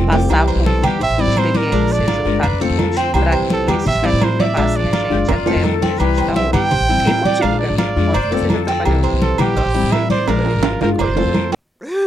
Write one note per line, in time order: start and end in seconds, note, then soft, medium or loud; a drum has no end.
0.00 0.26 F1 loud
0.00 0.11 D3 soft
0.00 0.11 A3 soft
0.00 0.10 C4 soft
0.00 0.11 C4 medium
0.11 0.29 A3 medium
0.11 0.29 C4 medium
0.11 0.29 F4 medium
0.11 0.29 G4 medium
0.11 low timbale medium
0.11 short guiro medium
0.28 0.55 C2 loud
0.28 0.82 C3 medium
0.28 0.82 E3 medium
0.28 0.82 G3 medium
0.28 0.81 E4 medium
0.28 0.48 G4 medium
0.28 high conga soft
0.28 low agogo loud
0.28 long guiro medium
0.48 0.82 C5 medium
0.48 high conga soft
0.48 low agogo medium
0.56 0.82 B1 loud
0.66 0.82 A4 medium
0.66 high conga medium
0.66 short guiro medium
0.82 1.00 E2 medium
0.82 0.99 E3 medium
0.82 0.99 G3 medium
0.82 1.00 B3 medium
0.82 1.00 E4 medium
0.82 1.01 G4 medium
0.82 high conga soft
0.82 low conga medium
0.82 low agogo loud
0.82 short guiro medium
1.00 1.09 A1 loud
1.00 1.18 C5 medium
1.00 1.22 E5 loud
1.00 muted nylon-string guitar stroke medium
1.00 high conga soft
1.00 low agogo medium
1.00 long guiro medium
1.10 1.27 A1 medium
1.18 1.35 G3 medium
1.18 1.36 C4 medium
1.18 1.35 E4 medium
1.18 1.53 E4 medium
1.18 1.40 D5 loud
1.18 high conga soft
1.27 1.70 A2 medium
1.36 1.71 E3 soft
1.36 1.72 G3 soft
1.36 1.72 C4 medium
1.36 1.72 E4 soft
1.36 1.58 C5 medium
1.36 high conga medium
1.36 low agogo loud
1.36 short guiro medium
1.54 1.94 A#4 medium
1.54 1.72 D5 medium
1.54 high conga medium
1.54 short guiro medium
1.72 1.98 A#1 loud
1.72 2.25 F3 medium
1.72 2.25 G#3 medium
1.72 2.07 D4 medium
1.72 2.25 D4 medium
1.72 2.24 F4 medium
1.72 high conga soft
1.72 low agogo medium
1.72 long guiro medium
1.90 2.63 D5 medium
1.90 high conga soft
1.99 2.24 G#1 loud
2.08 2.42 F4 medium
2.08 high conga medium
2.08 low agogo medium
2.08 short guiro medium
2.24 2.42 G1 medium
2.24 2.43 G#3 soft
2.24 2.43 D4 medium
2.24 2.43 F4 medium
2.24 2.44 A#4 medium
2.24 high conga soft
2.24 short guiro medium
2.43 2.52 F1 loud
2.43 2.62 B4 medium
2.43 2.61 D5 medium
2.43 muted nylon-string guitar stroke medium
2.43 high conga soft
2.43 low agogo loud
2.43 long guiro medium
2.53 2.70 F1 medium
2.61 2.78 A3 soft
2.61 2.78 C4 medium
2.61 2.78 F4 medium
2.61 2.98 A4 loud
2.61 2.96 A4 medium
2.61 high conga soft
2.70 3.13 F2 medium
2.78 3.14 D3 medium
2.78 3.14 A3 soft
2.78 3.14 C4 medium
2.78 3.14 F4 medium
2.78 high conga medium
2.78 low timbale medium
2.78 low agogo medium
2.78 short guiro medium
2.97 3.14 C4 loud
2.97 3.14 C5 loud
2.97 short guiro medium
3.14 3.40 C2 loud
3.14 3.67 C3 medium
3.14 3.67 E3 medium
3.14 3.67 G3 medium
3.14 3.66 E4 medium
3.14 3.32 G4 medium
3.14 3.40 C5 loud
3.14 high conga soft
3.14 low agogo loud
3.14 long guiro medium
3.32 3.67 C5 medium
3.32 high conga soft
3.32 low agogo medium
3.41 3.67 B1 medium
3.50 3.72 A4 loud
3.50 high conga loud
3.50 short guiro medium
3.67 3.85 E2 medium
3.67 3.84 E3 medium
3.67 3.84 G3 medium
3.67 3.85 B3 medium
3.67 3.85 E4 medium
3.67 3.86 G4 medium
3.67 3.87 G4 medium
3.67 high conga soft
3.67 low conga medium
3.67 low agogo loud
3.67 short guiro medium
3.85 3.94 A1 loud
3.85 4.03 C5 medium
3.85 4.07 E5 loud
3.85 muted nylon-string guitar stroke medium
3.85 high conga soft
3.85 low conga medium
3.85 low agogo medium
3.85 long guiro medium
3.95 4.12 A1 medium
4.02 4.20 G3 medium
4.02 4.20 C4 medium
4.02 4.20 E4 medium
4.02 4.39 E4 medium
4.02 4.25 D5 loud
4.02 high conga soft
4.13 4.55 A2 loud
4.20 4.55 E3 soft
4.20 4.56 G3 soft
4.20 4.56 C4 medium
4.20 4.57 E4 medium
4.20 4.42 C5 loud
4.20 high conga medium
4.20 low timbale medium
4.20 low agogo loud
4.20 short guiro medium
4.39 4.57 D5 medium
4.39 4.77 E5 loud
4.39 high conga medium
4.39 short guiro medium
4.55 4.83 A#1 medium
4.55 5.09 F3 medium
4.55 5.10 G#3 medium
4.55 5.10 D4 medium
4.55 4.92 D4 medium
4.55 5.09 F4 medium
4.55 low agogo medium
4.55 long guiro medium
4.76 5.47 D5 medium
4.76 high conga soft
4.84 5.10 G#1 loud
4.93 5.28 F4 medium
4.93 high conga medium
4.93 low agogo medium
4.93 short guiro medium
5.10 5.28 F#1 medium
5.10 5.28 G#3 soft
5.10 5.28 D4 medium
5.10 5.27 F4 medium
5.10 5.16 G4 medium
5.10 high conga soft
5.10 short guiro medium
5.28 5.37 F1 loud
5.28 5.66 F4 medium
5.28 5.46 D5 medium
5.28 muted nylon-string guitar stroke medium
5.28 high conga soft
5.28 high timbale loud
5.28 low agogo loud
5.28 long guiro medium
5.38 5.55 F1 medium
5.46 5.63 A3 medium
5.46 5.64 C4 medium
5.46 5.63 F4 medium
5.46 5.82 A4 medium
5.46 high conga soft
5.46 low timbale loud
5.55 5.98 F2 loud
5.63 5.99 D3 soft
5.63 5.99 A3 medium
5.63 6.00 C4 soft
5.63 6.00 F4 soft
5.63 6.00 A4 medium
5.63 high conga medium
5.63 low timbale medium
5.63 low agogo medium
5.63 short guiro medium
5.82 6.00 C4 loud
5.82 high conga medium
5.82 low timbale medium
5.82 short guiro medium
5.98 6.26 C2 loud
5.98 6.53 C3 medium
5.98 6.53 E3 medium
5.98 6.53 G3 medium
5.98 6.51 E4 medium
5.98 6.17 G4 medium
5.98 6.26 B4 loud
5.98 high conga soft
5.98 low agogo medium
5.98 long guiro medium
6.17 6.53 C5 medium
6.17 high conga soft
6.17 low agogo medium
6.27 6.52 B1 loud
6.36 6.53 E5 loud
6.36 high conga medium
6.36 short guiro medium
6.53 6.71 G2 medium
6.53 6.71 E3 medium
6.53 6.70 G3 medium
6.53 6.71 B3 medium
6.53 6.70 E4 medium
6.53 6.71 G4 medium
6.53 7.43 G5 loud
6.53 high conga soft
6.53 low conga medium
6.53 low agogo loud
6.53 short guiro medium
6.71 6.80 A1 loud
6.71 6.89 C5 medium
6.71 muted nylon-string guitar stroke medium
6.71 high conga soft
6.71 low conga medium
6.71 low agogo medium
6.71 long guiro medium
6.80 6.97 A1 medium
6.89 7.06 G3 medium
6.89 7.06 C4 medium
6.89 7.06 E4 medium
6.89 7.24 E4 medium
6.89 high conga soft
6.98 7.40 A2 medium
7.06 7.42 E3 soft
7.06 7.42 G3 soft
7.06 7.42 C4 soft
7.06 7.43 E4 medium
7.06 high conga medium
7.06 low timbale medium
7.06 low agogo loud
7.06 short guiro medium
7.25 7.43 D5 medium
7.25 high conga medium
7.25 short guiro medium
7.42 7.69 A#1 loud
7.42 7.96 F3 medium
7.42 7.96 G#3 medium
7.42 7.77 D4 medium
7.42 7.96 D4 medium
7.42 7.95 F4 medium
7.42 7.59 F5 loud
7.42 high conga soft
7.42 low agogo loud
7.42 long guiro medium
7.60 7.77 D5 medium
7.60 high conga soft
7.70 7.95 G#1 loud
7.78 8.13 F4 medium
7.78 8.63 D5 medium
7.78 high conga medium
7.78 low agogo medium
7.78 short guiro medium
7.96 8.13 F2 medium
7.96 8.15 G#3 medium
7.96 8.14 D4 medium
7.96 8.14 F4 medium
7.96 high conga soft
7.96 short guiro medium
8.13 8.23 F1 loud
8.13 8.35 C5 loud
8.13 8.32 D5 medium
8.13 muted nylon-string guitar stroke medium
8.13 high conga soft
8.13 low agogo loud
8.13 long guiro medium
8.24 8.40 F1 medium
8.32 8.50 A3 medium
8.32 8.50 C4 medium
8.32 8.49 F4 medium
8.32 8.67 A4 medium
8.32 8.50 A4 medium
8.32 high conga soft
8.41 8.83 F2 loud
8.50 8.85 D3 medium
8.50 8.85 A3 medium
8.50 8.86 C4 soft
8.50 8.86 F4 medium
8.50 9.09 A4 medium
8.50 high conga medium
8.50 low timbale medium
8.50 low agogo medium
8.50 short guiro medium
8.68 8.85 C4 loud
8.68 short guiro medium
8.85 9.11 C2 loud
8.85 9.38 C3 medium
8.85 9.38 E3 medium
8.85 9.38 G3 medium
8.85 9.37 E4 medium
8.85 9.03 G4 medium
8.85 high conga soft
8.85 low agogo medium
8.85 long guiro medium
9.03 9.38 C5 medium
9.03 high conga soft
9.03 low agogo medium
9.12 9.38 B1 loud
9.21 9.41 A4 medium
9.21 high conga loud
9.21 short guiro medium
9.38 9.56 A#1 medium
9.38 9.56 E3 medium
9.38 9.56 G3 medium
9.38 9.56 B3 medium
9.38 9.56 E4 medium
9.38 9.56 G4 medium
9.38 9.94 G4 loud
9.38 high conga soft
9.38 low conga medium
9.38 low agogo loud
9.38 short guiro medium
9.56 9.65 A1 loud
9.56 9.74 C5 medium
9.56 muted nylon-string guitar stroke medium
9.56 high conga soft
9.56 low agogo medium
9.56 long guiro medium
9.66 9.83 A1 medium
9.74 9.91 G3 medium
9.74 9.91 C4 medium
9.74 9.91 E4 medium
9.74 10.09 E4 medium
9.74 high conga soft
9.83 10.26 A2 loud
9.91 10.26 E3 soft
9.91 10.27 G3 medium
9.91 10.28 E4 medium
9.91 10.10 E5 loud
9.91 high conga medium
9.91 low timbale medium
9.91 low agogo loud
9.91 short guiro medium
10.10 10.30 C5 loud
10.10 10.27 D5 medium
10.10 high conga medium
10.10 short guiro medium
10.27 10.53 A#1 loud
10.27 10.80 F3 medium
10.27 10.80 G#3 medium
10.27 10.81 D4 medium
10.27 10.63 D4 medium
10.27 10.80 F4 medium
10.27 10.81 A#4 loud
10.27 high conga soft
10.27 high timbale medium
10.27 low agogo loud
10.27 long guiro medium
10.45 high conga soft
10.45 high timbale medium
10.55 10.80 G#1 loud
10.63 10.98 F4 medium
10.63 high conga medium
10.63 high timbale loud
10.63 low agogo medium
10.63 short guiro medium
10.81 10.98 G1 medium
10.81 10.99 G#3 medium
10.81 10.99 D4 medium
10.81 10.98 F4 medium
10.81 10.90 A#4 medium
10.81 high conga soft
10.81 low timbale loud
10.81 short guiro medium
10.98 11.07 F1 loud
10.98 11.49 C5 medium
10.98 11.17 D5 medium
10.98 muted nylon-string guitar stroke medium
10.98 high conga soft
10.98 low timbale medium
10.98 low agogo loud
10.98 long guiro medium
11.08 11.25 F1 medium
11.16 11.34 A3 medium
11.16 11.34 C4 medium
11.16 11.33 F4 medium
11.16 11.51 A4 medium
11.16 high conga soft
11.16 low timbale medium
11.25 11.55 F2 loud
11.34 11.55 D3 soft
11.34 11.55 A3 soft
11.34 high conga medium
11.34 low timbale medium
11.34 low agogo medium
11.34 short guiro medium